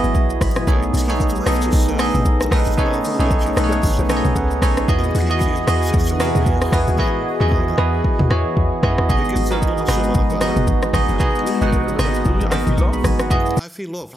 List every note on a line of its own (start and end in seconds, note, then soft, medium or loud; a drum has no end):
0.00 0.14 G#1 medium
0.00 0.63 F#3 medium
0.00 0.63 B3 medium
0.00 0.67 B3 loud
0.00 0.63 E4 medium
0.00 0.69 E4 medium
0.00 0.69 F#4 medium
0.00 0.68 G#4 medium
0.00 0.69 D#5 loud
0.00 0.69 F#5 loud
0.00 shaker medium
0.15 0.39 B1 loud
0.15 0.40 G#5 medium
0.15 kick medium
0.15 shaker medium
0.30 shaker medium
0.41 0.65 G#1 loud
0.41 0.56 B5 medium
0.41 kick loud
0.41 cross-stick loud
0.41 open hi-hat medium
0.41 shaker medium
0.56 0.81 G#5 medium
0.56 cross-stick loud
0.56 shaker medium
0.67 0.91 B1 loud
0.67 4.84 A3 medium
0.67 1.00 B3 loud
0.67 2.76 B3 medium
0.67 1.00 D#4 medium
0.67 4.85 D#4 medium
0.67 1.00 G#4 medium
0.67 1.00 A4 medium
0.67 1.00 C#5 loud
0.67 kick loud
0.67 shaker medium
0.83 shaker medium
0.94 1.42 B1 loud
0.94 open hi-hat medium
0.94 shaker medium
1.09 1.40 B3 medium
1.09 1.40 D#4 medium
1.09 1.40 G#4 medium
1.09 1.40 A4 medium
1.09 1.40 C#5 loud
1.09 shaker medium
1.20 kick loud
1.20 shaker medium
1.36 shaker medium
1.46 1.70 B1 medium
1.46 1.90 B3 medium
1.46 1.90 D#4 medium
1.46 1.90 G#4 medium
1.46 1.90 A4 medium
1.46 1.90 D#5 loud
1.46 cross-stick loud
1.46 open hi-hat medium
1.46 shaker medium
1.62 shaker medium
1.72 2.10 B1 loud
1.72 kick loud
1.72 shaker medium
1.88 shaker medium
1.99 2.43 B3 medium
1.99 2.43 D#4 medium
1.99 2.43 G#4 medium
1.99 2.43 A4 medium
1.99 2.43 D#5 loud
1.99 cross-stick loud
1.99 open hi-hat medium
1.99 shaker medium
2.14 2.24 A1 medium
2.14 mid tom medium
2.14 shaker medium
2.25 2.49 B1 loud
2.25 kick loud
2.25 shaker medium
2.40 cross-stick loud
2.40 shaker medium
2.51 2.65 B1 loud
2.51 2.73 B3 loud
2.51 2.73 D#4 medium
2.51 2.74 G#4 medium
2.51 2.74 A4 medium
2.51 2.74 B4 loud
2.51 kick loud
2.51 cross-stick loud
2.51 open hi-hat medium
2.51 shaker medium
2.67 2.77 A1 medium
2.67 shaker medium
2.77 3.10 B3 loud
2.77 4.86 C#4 medium
2.77 3.10 D#4 medium
2.77 3.10 G#4 medium
2.77 3.10 A4 medium
2.77 3.11 C#5 loud
2.77 kick loud
2.77 shaker medium
2.93 shaker medium
3.05 open hi-hat medium
3.05 shaker medium
3.19 3.53 B1 loud
3.19 3.50 B3 medium
3.19 3.50 D#4 medium
3.19 3.50 G#4 medium
3.19 3.50 A4 medium
3.19 3.51 C#5 loud
3.19 shaker medium
3.31 kick loud
3.31 shaker medium
3.46 shaker medium
3.56 3.81 B1 loud
3.56 4.00 B3 medium
3.56 4.01 D#4 medium
3.56 4.01 G#4 medium
3.56 4.01 A4 medium
3.56 3.65 B4 medium
3.56 cross-stick loud
3.56 open hi-hat medium
3.56 shaker medium
3.64 4.04 C#5 loud
3.72 shaker medium
3.83 3.97 A1 loud
3.83 kick loud
3.83 shaker medium
3.98 4.22 B1 medium
3.98 shaker medium
4.09 4.53 B3 medium
4.09 4.53 D#4 medium
4.09 4.53 G#4 medium
4.09 4.53 A4 medium
4.09 4.17 C#5 medium
4.09 4.34 G#5 medium
4.09 cross-stick loud
4.09 open hi-hat medium
4.09 shaker medium
4.16 4.57 D#5 loud
4.25 4.35 B1 medium
4.25 mid tom medium
4.25 shaker medium
4.36 4.60 C#2 loud
4.36 4.60 F#5 medium
4.36 kick medium
4.36 shaker medium
4.51 shaker soft
4.62 4.86 B1 medium
4.62 4.84 B3 loud
4.62 4.84 D#4 medium
4.62 4.84 G#4 medium
4.62 4.84 A4 medium
4.62 4.84 C#5 loud
4.62 4.87 D#5 medium
4.62 kick loud
4.62 cross-stick loud
4.62 open hi-hat medium
4.62 shaker loud
4.77 cross-stick loud
4.77 shaker medium
4.88 5.12 E2 loud
4.88 9.06 E3 medium
4.88 5.21 B3 loud
4.88 5.21 E4 medium
4.88 5.21 F#4 medium
4.88 13.27 F#4 medium
4.88 9.06 G#4 medium
4.88 5.21 G#4 medium
4.88 13.27 D#5 medium
4.88 5.21 D#5 loud
4.88 kick loud
4.88 shaker medium
5.04 shaker medium
5.15 5.63 E2 loud
5.15 open hi-hat medium
5.15 shaker medium
5.30 5.61 B3 medium
5.30 5.61 E4 medium
5.30 5.61 F#4 medium
5.30 5.61 G#4 medium
5.30 5.61 D#5 loud
5.30 shaker medium
5.41 kick loud
5.41 shaker medium
5.57 shaker medium
5.67 5.91 E2 loud
5.67 6.11 B3 loud
5.67 6.11 E4 medium
5.67 6.11 F#4 medium
5.67 6.11 G#4 medium
5.67 6.12 D#5 loud
5.67 cross-stick loud
5.67 open hi-hat medium
5.67 shaker medium
5.83 shaker medium
5.93 6.32 E2 loud
5.93 kick loud
5.93 shaker medium
6.09 shaker medium
6.20 6.64 B3 loud
6.20 6.64 E4 medium
6.20 6.64 F#4 medium
6.20 6.64 G#4 medium
6.20 6.64 A#4 loud
6.20 cross-stick loud
6.20 open hi-hat medium
6.20 shaker medium
6.35 6.45 D#2 medium
6.35 mid tom medium
6.35 shaker medium
6.46 6.70 E2 medium
6.46 kick medium
6.46 shaker medium
6.61 cross-stick loud
6.61 shaker medium
6.72 6.86 E2 medium
6.72 6.94 B3 medium
6.72 6.94 E4 medium
6.72 6.95 F#4 medium
6.72 6.95 G#4 medium
6.72 6.95 B4 loud
6.72 kick loud
6.72 cross-stick loud
6.72 open hi-hat medium
6.72 shaker loud
6.87 6.98 D#2 medium
6.87 shaker medium
6.98 7.31 B3 loud
6.98 7.31 E4 medium
6.98 7.31 F#4 medium
6.98 7.32 G#4 medium
6.98 7.32 D#5 loud
6.98 kick loud
7.40 7.74 E2 loud
7.40 7.71 B3 loud
7.40 7.71 E4 medium
7.40 7.71 F#4 medium
7.40 7.71 G#4 medium
7.40 7.72 D#5 loud
7.52 kick loud
7.77 8.02 E2 loud
7.77 8.21 B3 medium
7.77 8.22 E4 medium
7.77 8.22 F#4 medium
7.77 8.22 G#4 medium
7.77 8.22 B4 loud
7.77 cross-stick loud
8.04 kick loud
8.19 8.29 D#2 medium
8.19 mid tom medium
8.30 8.44 E2 loud
8.30 8.74 B3 medium
8.30 8.74 E4 medium
8.30 8.74 F#4 medium
8.30 8.75 G#4 medium
8.30 8.75 C#5 loud
8.30 cross-stick loud
8.57 8.71 E2 loud
8.57 kick medium
8.83 8.97 F#2 medium
8.83 9.05 B3 loud
8.83 9.05 E4 medium
8.83 9.05 F#4 medium
8.83 9.05 G#4 medium
8.83 9.05 D#5 loud
8.83 kick loud
8.83 cross-stick loud
8.98 9.08 E2 medium
8.98 cross-stick loud
9.09 9.33 G#1 loud
9.09 13.27 G#3 medium
9.09 9.42 B3 medium
9.09 13.27 B3 medium
9.09 9.42 D#4 medium
9.09 9.42 F#4 medium
9.09 9.42 G#4 medium
9.09 9.42 D#5 loud
9.09 kick loud
9.09 low conga medium
9.09 shaker medium
9.25 shaker medium
9.36 9.84 G#1 loud
9.36 open hi-hat medium
9.36 shaker loud
9.51 9.82 B3 medium
9.51 9.82 D#4 medium
9.51 9.82 F#4 medium
9.51 9.82 G#4 medium
9.51 9.82 A#4 loud
9.51 shaker medium
9.62 kick loud
9.62 shaker medium
9.78 high conga soft
9.78 shaker medium
9.88 10.12 G#1 loud
9.88 10.32 B3 medium
9.88 10.32 D#4 medium
9.88 10.32 F#4 medium
9.88 10.32 G#4 medium
9.88 10.33 B4 loud
9.88 cross-stick loud
9.88 open hi-hat medium
9.88 low conga medium
9.88 shaker medium
10.04 shaker medium
10.14 10.53 G#1 loud
10.14 kick loud
10.14 low conga medium
10.14 shaker medium
10.30 high conga medium
10.30 shaker medium
10.40 10.85 B3 medium
10.40 10.85 D#4 medium
10.40 10.85 F#4 medium
10.40 10.85 G#4 medium
10.40 10.85 D#5 loud
10.40 cross-stick loud
10.40 open hi-hat medium
10.40 high conga medium
10.40 shaker medium
10.56 10.66 F#1 medium
10.56 mid tom medium
10.56 shaker medium
10.67 10.91 G#1 medium
10.67 kick loud
10.67 high conga medium
10.67 shaker medium
10.82 cross-stick loud
10.82 shaker soft
10.93 11.07 G#1 loud
10.93 11.15 B3 medium
10.93 11.15 D#4 medium
10.93 11.16 F#4 medium
10.93 11.16 G#4 medium
10.93 11.16 D#5 loud
10.93 kick loud
10.93 cross-stick loud
10.93 open hi-hat medium
10.93 high conga medium
10.93 low conga medium
10.93 shaker medium
11.08 11.19 F#1 medium
11.08 shaker medium
11.19 11.52 B3 medium
11.19 11.52 D#4 medium
11.19 11.52 F#4 medium
11.19 11.53 G#4 medium
11.19 11.53 D#5 loud
11.19 kick loud
11.19 low conga medium
11.19 shaker medium
11.35 shaker medium
11.46 open hi-hat medium
11.46 shaker medium
11.61 11.95 G#1 loud
11.61 11.92 B3 medium
11.61 11.92 D#4 medium
11.61 11.92 F#4 medium
11.61 11.93 G#4 medium
11.61 11.93 F#5 loud
11.61 shaker medium
11.73 kick loud
11.73 shaker medium
11.88 high conga soft
11.88 shaker medium
11.98 12.23 G#1 loud
11.98 12.06 A#3 medium
11.98 12.43 D#4 medium
11.98 12.43 F#4 medium
11.98 12.43 G#4 medium
11.98 12.43 D#5 loud
11.98 cross-stick loud
11.98 open hi-hat medium
11.98 low conga medium
11.98 shaker medium
12.05 12.46 B3 medium
12.14 shaker medium
12.25 12.39 F#1 loud
12.25 kick loud
12.25 low conga medium
12.25 shaker medium
12.40 12.64 G#1 medium
12.40 high conga medium
12.40 shaker medium
12.51 12.95 B3 loud
12.51 12.95 D#4 medium
12.51 12.95 F#4 medium
12.51 12.96 G#4 medium
12.51 12.96 A#4 loud
12.51 cross-stick loud
12.51 open hi-hat medium
12.51 high conga medium
12.51 shaker medium
12.67 12.77 G#1 medium
12.67 mid tom medium
12.67 shaker medium
12.78 13.02 B1 loud
12.78 12.92 C#6 medium
12.78 kick medium
12.78 high conga medium
12.78 shaker medium
12.93 13.04 B5 medium
12.93 shaker medium
13.04 13.32 G#1 loud
13.04 13.19 G#5 medium
13.04 kick loud
13.04 cross-stick loud
13.04 open hi-hat medium
13.04 high conga medium
13.04 low conga medium
13.04 shaker medium
13.19 13.45 F#5 medium
13.19 cross-stick loud
13.19 shaker medium
13.30 13.54 F#2 loud
13.30 13.59 F#3 medium
13.30 13.59 B3 loud
13.30 13.59 B3 medium
13.30 13.59 E4 medium
13.30 13.59 F#4 medium
13.30 13.59 G#4 medium
13.30 13.59 D#5 loud
13.30 kick loud
13.30 low conga medium
13.30 shaker medium
13.46 shaker medium